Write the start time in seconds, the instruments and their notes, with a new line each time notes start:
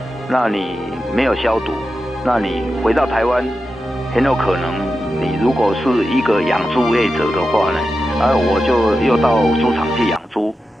Already playing: double bass section C2, cello section C3, violin section G#4 F5
0.00 viola section D#4 G4
0.45 violin section A#4 G5
0.91 double bass section C2, cello section C3, violin section C5 G#5
1.38 viola section D#4 G4, violin section D5 A#5
1.84 violin section C5 G#5
2.27 double bass section B1, cello section B2, viola section D4 G4, violin section B4 G5
2.74 viola section D4 G4, violin section G#4 F5
3.64 double bass section C2, cello section C3, viola section C4 G4, violin section G4 D#5
4.10 viola section C4 G4
5.02 double bass section D#2, cello section D#3, viola section A#3 G4, violin section A#4 G5
5.45 viola section A#3 G4, violin section C5 G#5
5.88 violin section D5 A#5
6.32 double bass section D#2, cello section D#3, violin section C6
6.36 violin section D#5
6.75 viola section A#3 G4, violin section F5 D6
7.18 violin section D#5 C6
7.62 double bass section D2, cello section D3, violin section D5 A#5
8.07 viola section A#3 F4, violin section C5 G#5
8.94 double bass section D#2, cello section D#3, viola section A#3 G4, violin section A#4 G5
9.37 viola section A#3 G4
9.79 violin section D5 A#5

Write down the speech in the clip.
那你没有消毒，那你回到台湾，很有可能你如果是一个养猪业者的话呢，啊，我就又到猪场去养猪。